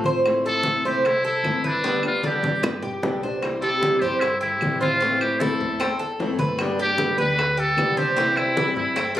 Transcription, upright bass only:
Already playing: A1
0.85 C2
1.43 G1
2.43 G2
3.02 C2
4.02 G2
4.61 A2
5.60 E2
6.20 G2
7.18 D2
7.77 C2
8.76 G2

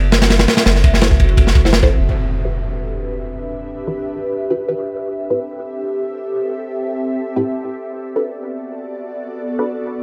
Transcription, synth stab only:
1.02 E4 F#4 A4 C5
1.65 E4 F#4 A4 C5
1.83 E4 F#4 A4 C5
2.45 E3 D4 F#4 G4 B4
3.87 E3 D4 F#4 G4 B4
4.50 E3 D4 F#4 G4 B4
4.68 E3 D4 F#4 G4 B4
5.30 A2 C4 E4 G4 B4
7.36 A2 C4 E4 G4 B4
8.16 D4 F#4 A4 B4
9.59 D4 F#4 A4 B4

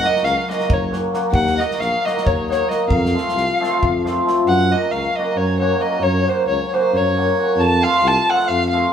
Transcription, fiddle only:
0.06 D#5
0.24 F5
0.51 D#5
0.73 C#5
1.35 F#5
1.59 D#5
1.80 F5
2.05 D#5
2.26 C#5
2.50 C#5
2.69 D#5
2.88 F5
4.48 F#5
4.73 D#5
4.92 F5
5.16 D#5
5.37 C#5
5.59 C#5
5.82 D#5
6.03 C#5
6.30 C5
6.48 C#5
6.74 C5
6.97 C#5
7.60 A5
7.84 F5
8.07 A5
8.30 F#5
8.48 F5
8.69 F5

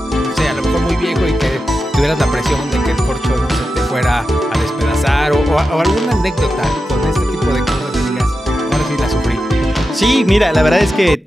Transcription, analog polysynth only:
0.11 C4 E4 A4
0.64 C4 E4 A4
1.16 C4 E4 A4
1.68 C4 E4 A4
2.20 B3 G4 A4
2.72 B3 G4 A4
3.25 B3 G4 A4
3.77 B3 G4 B4
4.29 D4 E4 A4
4.81 D4 E4 A4
5.33 D4 E4 A4
5.85 D4 E4 A4
6.38 B3 G4 A4
6.90 B3 G4 A4
7.42 B3 G4 B4
7.94 B3 G4 B4
8.46 C4 E4 A4
8.98 C4 E4 A4
9.50 C4 E4 C5
10.03 C4 E4 A4
10.55 B3 G4 A4
11.07 B3 G4 B4

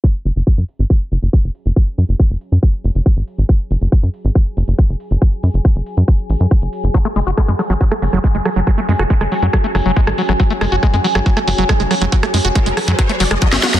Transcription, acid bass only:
6.94 F#3
7.05 A3
7.16 G#3
7.27 F#4
7.37 G#3
7.48 G#3
7.59 F#3
7.70 F#3
7.81 F#3
7.91 A3
8.02 F#3
8.13 F#3
8.24 G#3
8.35 G#3
8.45 F#3
8.56 F#3
8.67 F#3
8.78 A3
8.89 G#3
8.99 F#4
9.10 G#3
9.21 G#3
9.32 F#3
9.43 F#3
9.53 F#3
9.64 A3
9.75 F#3
9.86 F#3
9.96 G#3
10.07 G#3
10.18 F#3
10.29 F#3
10.40 F#3
10.50 A3
10.61 G#3
10.72 F#4
10.83 G#3
10.94 G#3
11.04 F#3
11.15 F#3
11.26 F#3
11.37 A3
11.48 F#3
11.58 F#3
11.69 G#3
11.80 G#3
11.91 F#3
12.01 F#3
12.12 F#3
12.23 A3
12.34 G#3
12.45 F#4
12.55 G#3
12.66 G#3
12.77 F#3
12.88 F#3
12.99 F#3
13.09 A3
13.20 F#3
13.31 G#3
13.42 F#3
13.53 C#4
13.63 F#4
13.74 F#3

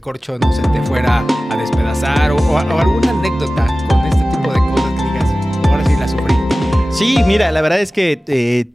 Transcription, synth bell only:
0.42 A5
1.07 C6
1.29 A#5
1.51 A5
2.16 A5
2.82 A#5
3.25 C6
3.69 A5
3.90 G5
4.55 C6
4.77 A#5
4.99 A5
5.64 A5
6.29 A#5
6.72 C6
7.16 F5

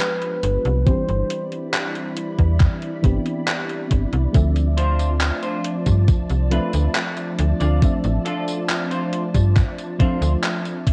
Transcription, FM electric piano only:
Already playing: F3 G#3 B3 D4 G4
0.85 E3 G3 C4 D4 G4
3.02 E3 B3 C4 D4 G4
4.32 F3 A3 C4 D4 E5
6.50 F3 A3 C4 D4 E5
7.81 F3 A3 C4 D4 E5
9.98 F3 A3 C4 D4 E5

